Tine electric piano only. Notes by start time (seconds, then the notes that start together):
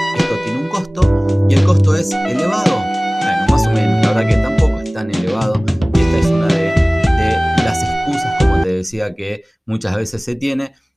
Already playing: E3 E4 G4 D5
1.02 G3 D4 E4 B4
3.48 A3 E4 G4 C#5
5.93 E3 E4 G4
8.40 E3 E4 G4